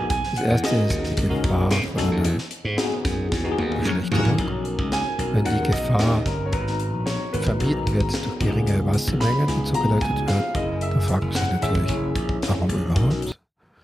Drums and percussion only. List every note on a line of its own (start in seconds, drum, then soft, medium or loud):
0.10 kick loud
0.10 closed hi-hat loud
0.24 snare soft
0.36 closed hi-hat medium
0.64 snare loud
0.64 closed hi-hat medium
0.90 kick medium
0.90 snare soft
0.90 closed hi-hat medium
1.04 snare soft
1.17 kick medium
1.17 closed hi-hat loud
1.44 kick loud
1.44 closed hi-hat medium
1.71 snare loud
1.71 closed hi-hat loud
1.98 snare soft
1.98 closed hi-hat medium
2.25 closed hi-hat medium
2.38 snare soft
2.51 closed hi-hat medium
2.78 snare loud
2.78 closed hi-hat medium
3.05 kick medium
3.05 snare soft
3.05 closed hi-hat medium
3.32 kick medium
3.32 snare medium
3.58 high tom medium
3.72 high tom medium
3.85 mid tom loud
4.12 floor tom loud
4.25 floor tom medium
4.38 kick medium
4.38 closed hi-hat medium
4.65 closed hi-hat medium
4.79 kick medium
4.92 snare loud
4.92 closed hi-hat medium
5.19 closed hi-hat medium
5.46 closed hi-hat medium
5.73 kick medium
5.73 closed hi-hat medium
5.99 snare loud
5.99 closed hi-hat medium
6.26 kick medium
6.26 snare soft
6.26 closed hi-hat medium
6.53 kick medium
6.53 closed hi-hat medium
6.67 snare soft
6.79 closed hi-hat medium
7.07 snare loud
7.07 closed hi-hat medium
7.34 closed hi-hat medium
7.47 kick medium
7.60 kick medium
7.60 closed hi-hat medium
7.87 kick medium
7.87 closed hi-hat medium
8.00 kick medium
8.13 snare loud
8.13 closed hi-hat medium
8.41 kick medium
8.41 closed hi-hat medium
8.67 closed hi-hat medium
8.93 closed hi-hat medium
9.08 kick medium
9.21 snare loud
9.21 closed hi-hat medium
9.48 snare soft
9.48 closed hi-hat medium
9.74 closed hi-hat medium
10.01 kick medium
10.01 closed hi-hat medium
10.28 snare loud
10.28 closed hi-hat medium
10.55 kick loud
10.55 closed hi-hat medium
10.81 closed hi-hat medium
11.08 closed hi-hat medium
11.35 snare loud
11.35 closed hi-hat medium
11.62 closed hi-hat medium
11.75 kick medium
11.88 kick medium
11.88 closed hi-hat medium
12.15 kick medium
12.15 closed hi-hat medium
12.29 kick medium
12.42 snare loud
12.42 closed hi-hat medium
12.70 closed hi-hat medium
12.96 kick loud
12.96 closed hi-hat medium
13.10 snare soft
13.22 closed hi-hat medium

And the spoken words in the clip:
Das erste ist die Gefahr von einer Verschlechterung. Wenn die Gefahr vermieden wird durch geringe Wassermengen, die zugeleitet werden, dann fragt man sich natürlich, warum überhaupt?